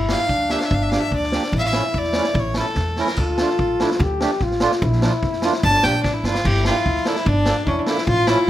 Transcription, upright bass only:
0.00 0.13 G1 medium
0.29 0.54 D2 medium
0.71 0.96 G1 medium
1.11 1.36 D2 medium
1.53 1.78 A1 loud
1.94 2.19 E2 medium
2.34 2.60 A1 loud
2.76 3.01 E2 medium
3.17 3.42 D2 loud
3.59 3.83 A1 medium
3.99 4.24 D2 loud
4.41 4.65 A1 medium
4.82 5.06 A#1 loud
5.23 5.47 F2 medium
5.63 5.76 G1 loud
5.84 6.02 A#1 medium
6.04 6.22 A1 medium
6.24 6.43 G1 medium
6.45 6.69 G1 loud
6.85 6.98 D2 medium
7.26 7.51 G1 loud
7.67 7.79 E2 loud
8.07 8.32 A1 loud

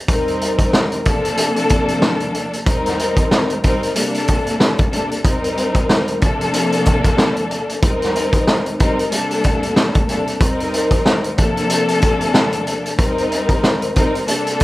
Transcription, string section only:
0.08 0.99 G3 medium
0.08 0.99 C4 medium
0.08 0.99 D#4 medium
0.08 1.00 A#4 loud
1.04 2.56 C3 loud
1.04 2.56 F3 loud
1.04 2.56 A#3 loud
1.04 2.56 D4 medium
1.04 2.57 A4 loud
2.65 3.56 G3 medium
2.65 3.57 C4 medium
2.65 3.57 D#4 medium
2.65 3.57 A#4 loud
3.62 3.93 G3 loud
3.62 3.96 C4 medium
3.62 3.96 D#4 medium
3.62 3.96 A#4 loud
3.93 4.85 C3 medium
3.93 4.85 G3 medium
3.93 4.86 A#3 medium
3.93 4.86 D4 medium
3.93 4.86 A4 loud
4.91 5.22 C3 medium
4.91 5.22 G3 medium
4.91 5.22 A#3 medium
4.91 5.23 D4 medium
4.91 5.23 A4 medium
5.24 6.15 G3 medium
5.24 6.15 C4 medium
5.24 6.16 D#4 medium
5.24 6.16 A#4 loud
6.21 7.72 C3 loud
6.21 7.72 F3 medium
6.21 7.72 A#3 loud
6.21 7.73 D4 medium
6.21 7.73 A4 loud
7.81 8.72 G3 medium
7.81 8.73 C4 medium
7.81 8.73 D#4 medium
7.81 8.74 A#4 loud
8.79 9.09 G3 loud
8.79 9.12 C4 medium
8.79 9.12 D#4 medium
8.79 9.13 A#4 loud
9.09 10.01 C3 medium
9.09 10.01 G3 medium
9.09 10.02 A#3 medium
9.09 10.02 D4 medium
9.09 10.02 A4 loud
10.07 10.38 C3 medium
10.07 10.38 G3 medium
10.07 10.39 A#3 medium
10.07 10.39 D4 medium
10.07 10.39 A4 medium
10.40 11.31 G3 medium
10.40 11.31 C4 medium
10.40 11.32 D#4 medium
10.40 11.32 A#4 loud
11.37 12.88 C3 loud
11.37 12.88 F3 loud
11.37 12.88 A#3 loud
11.37 12.89 D4 medium
11.37 12.89 A4 loud
12.97 13.88 G3 medium
12.97 13.89 C4 medium
12.97 13.89 D#4 medium
12.97 13.90 A#4 loud
13.95 14.25 G3 loud
13.95 14.28 C4 medium
13.95 14.28 D#4 medium
13.95 14.29 A#4 loud
14.25 14.63 C3 medium
14.25 14.63 G3 medium
14.25 14.63 A#3 medium
14.25 14.63 D4 medium
14.25 14.63 A4 loud

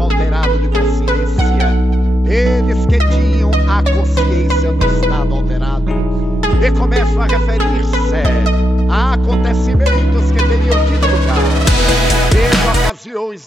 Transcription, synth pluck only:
0.10 0.36 G#4 medium
0.43 0.68 B4 medium
0.75 1.00 G#4 medium
1.08 1.33 B4 medium
1.39 1.56 F#5 medium
1.60 1.77 F#5 medium
3.00 3.25 D#5 medium
3.53 3.79 D#5 medium
3.86 4.11 C#5 medium
4.17 4.43 B4 loud
4.50 4.75 B4 medium
4.81 4.99 B4 medium
5.03 5.20 B4 medium
6.43 6.68 G#4 medium
6.96 7.22 G#4 medium
7.29 7.54 B4 medium
7.60 7.86 G#4 medium
7.93 8.18 B4 medium
8.25 8.42 D#5 medium
8.46 8.63 D#5 medium
9.86 10.11 B4 loud
10.39 10.64 B4 medium
10.71 10.97 D#5 medium
11.03 11.28 C#5 medium
11.36 11.61 G#4 medium
11.67 11.84 B4 loud
11.88 12.06 B4 medium

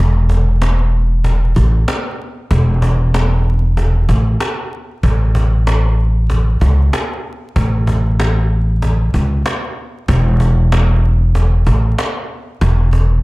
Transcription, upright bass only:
0.00 1.52 E1 loud
1.56 1.83 A1 medium
2.51 4.05 E1 loud
4.09 4.35 A1 medium
5.03 6.57 A1 loud
6.62 6.88 C#2 medium
7.56 9.10 A1 loud
9.14 9.41 C#2 medium
10.09 11.62 E1 loud
11.67 11.93 A1 medium
12.62 13.23 E1 loud

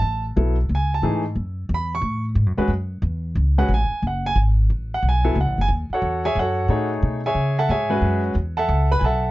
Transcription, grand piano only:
0.00 0.24 A5 medium
0.36 0.55 F#3 medium
0.36 0.55 B3 soft
0.36 0.55 E4 soft
0.36 0.56 A4 medium
0.75 0.93 G#5 medium
0.94 1.24 A5 medium
1.03 1.22 E3 medium
1.03 1.22 A3 medium
1.03 1.22 D#4 medium
1.03 1.22 G#4 medium
1.74 1.92 B5 medium
1.95 2.24 C#6 medium
2.58 2.69 G#3 medium
2.58 2.69 C#4 medium
2.58 2.69 F#4 medium
2.58 2.69 B4 medium
3.58 3.69 G#3 medium
3.58 3.69 C#4 medium
3.58 3.69 F#4 medium
3.58 3.69 B4 medium
3.58 3.70 F#5 medium
3.74 4.03 G#5 medium
4.07 4.25 F#5 medium
4.26 4.37 G#5 loud
4.94 5.04 F#5 medium
5.09 5.37 G#5 medium
5.24 5.35 F#3 medium
5.24 5.35 B3 medium
5.24 5.35 E4 medium
5.24 5.35 A4 medium
5.41 5.59 F#5 medium
5.61 5.67 G#5 medium
5.93 6.23 F#4 medium
5.93 6.23 A4 medium
5.93 6.23 C#5 medium
5.93 6.23 F#5 medium
6.25 6.36 G#4 medium
6.25 6.37 C#5 medium
6.25 6.37 E5 medium
6.25 6.36 G#5 medium
6.39 6.89 F#4 medium
6.39 6.89 A4 medium
6.39 6.69 C#5 medium
6.39 6.88 F#5 medium
6.69 7.19 A3 medium
6.69 7.20 D#4 medium
6.69 7.20 G#4 medium
6.69 7.20 C#5 medium
7.26 7.56 G#4 medium
7.26 7.56 C#5 medium
7.26 7.56 E5 medium
7.26 7.56 G#5 medium
7.58 7.70 A4 medium
7.58 7.70 E5 medium
7.58 7.70 F#5 medium
7.58 7.70 A5 medium
7.70 8.21 G#4 medium
7.70 8.21 C#5 medium
7.70 8.21 E5 medium
7.70 8.20 G#5 medium
7.90 8.33 G#3 medium
7.90 8.33 C#4 medium
7.90 8.33 F#4 medium
7.90 8.33 B4 medium
8.57 8.88 A4 medium
8.57 8.89 E5 medium
8.57 8.88 F#5 medium
8.57 8.88 A5 medium
8.92 9.03 B4 medium
8.92 9.03 B5 medium
8.99 9.02 G#5 medium
9.04 9.30 A4 medium
9.04 9.30 E5 medium
9.04 9.30 F#5 medium
9.04 9.30 A5 medium

